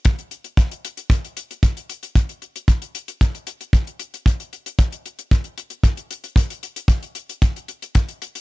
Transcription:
\new DrumStaff \with { instrumentName = "Drums" } \drummode { \time 4/4 \tempo 4 = 114 <hh bd>16 hh16 hh16 hh16 <hh bd>16 hh16 hh16 hh16 <hh bd>16 hh16 hh16 hh16 <hh bd>16 hh16 hh16 hh16 | <hh bd>16 hh16 hh16 hh16 <hh bd>16 hh16 hh16 hh16 <hh bd>16 hh16 hh16 hh16 <hh bd>16 hh16 hh16 hh16 | <hh bd>16 hh16 hh16 hh16 <hh bd>16 hh16 hh16 hh16 <hh bd>16 hh16 hh16 hh16 <hh bd>16 hh16 hh16 hh16 | <hh bd>16 hh16 hh16 hh16 <hh bd>16 hh16 hh16 hh16 <hh bd>16 hh16 hh16 hh16 <hh bd>16 hh16 hh16 hh16 | }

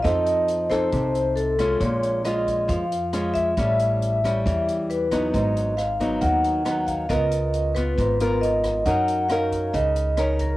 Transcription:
<<
  \new Staff \with { instrumentName = "Vibraphone" } { \time 4/4 \key des \mixolydian \tempo 4 = 136 ees''4. c''4. a'4 | des''4 ees''4 f''4. fes''8~ | fes''2. ces''4 | ees''4 f''4 ges''4. f''8 |
ees''4. ces''4. ees''4 | ges''4 f''4 ees''4 des''8 bes'8 | }
  \new Staff \with { instrumentName = "Nylon-string guitar" } { \time 4/4 \key des \mixolydian << { <c' ees' a'>4. <c' ees' a'>2 <aes des' f'>8~ | <aes des' f'>4 <aes des' f'>4. r8 <aes des' f'>4 | <g cis'>4. <g cis'>2 <ges ces' dis'>8~ | <ges ces' dis'>4 r8 <ges ces' ees'>4. <ges ces' ees'>4 |
<ces' f' bes'>4. <ces' f'>4 <ces' f' bes'>4. | <des' ees' bes'>4 <des' ees' bes'>2 <des' ees' bes'>4 | } \\ { f2 c2 | bes,2 f2 | a,2 e2 | aes,2 ees2 |
des2 aes,2 | ges2 des2 | } >> }
  \new Staff \with { instrumentName = "Upright bass" } { \clef bass \time 4/4 \key des \mixolydian f,2 c,2 | bes,,2 f,2 | a,,2 e,2 | aes,,2 ees,2 |
des,2 aes,,2 | ges,2 des,2 | }
  \new DrumStaff \with { instrumentName = "Drums" } \drummode { \time 4/4 <hh bd ss>8 hh8 hh8 <hh bd ss>8 <hh bd>8 hh8 hh8 <hh bd ss>8 | <hh bd>8 hh8 <hh ss>8 <hh bd>8 <hh bd>8 hh8 <hh ss>8 <hh bd>8 | <hh bd ss>8 hh8 hh8 <hh bd ss>8 <hh bd>8 hh8 hh8 <hh bd ss>8 | <hh bd>8 hh8 <hh ss>8 <hh bd>8 <hh bd>8 hh8 <hh ss>8 <hh bd>8 |
<hh bd ss>8 hh8 hh8 <hh bd ss>8 <hh bd>8 hh8 hh8 <hh bd ss>8 | <hh bd>8 hh8 <hh ss>8 <hh bd>8 <hh bd>8 hh8 <hh ss>8 <hh bd>8 | }
>>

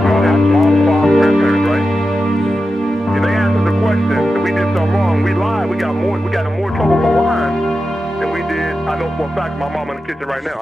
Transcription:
<<
  \new Staff \with { instrumentName = "Harp" } { \time 3/4 \key ees \major \tempo 4 = 50 << { r2. | r2. | <ees bes ees' f' g' f''>2. | } \\ { <g, bes d' g'>2.~ | <g, bes d' g'>2.~ | <g, bes d' g'>2. | } >> }
  \new Staff \with { instrumentName = "Viola section" } { \time 3/4 \key ees \major <bes d'>2. | <bes d'>2. | <g f'>2. | }
  \new Staff \with { instrumentName = "Grand piano" } { \time 3/4 \key ees \major g,4 <g d' bes'>2 | g,4 <g d' bes'>2 | <ees, ees g f' bes' f''>2. | }
  \new Staff \with { instrumentName = "Cello section" } { \clef bass \time 3/4 \key ees \major g,2. | g,2. | ees,2. | }
>>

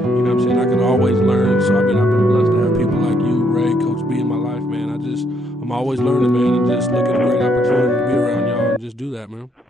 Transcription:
<<
  \new Staff \with { instrumentName = "Clarinet" } { \time 3/4 \key b \minor \tempo 4 = 62 fis'8 g'8 a'8 b'8 fis'8. e'16 | e'4 d'4. r8 | fis'8. d''16 cis''8 b'8 d''8. cis''16 | }
  \new Staff \with { instrumentName = "Nylon-string guitar" } { \clef bass \time 3/4 \key b \minor b,16 fis16 b16 fis16 g,16 g16 d16 g16 a,16 g16 e16 g16 | <d fis d'>2. | b,16 b16 fis16 d'16 fis'16 d'16 fis'16 d'16 fis'16 d'16 fis16 b16 | }
>>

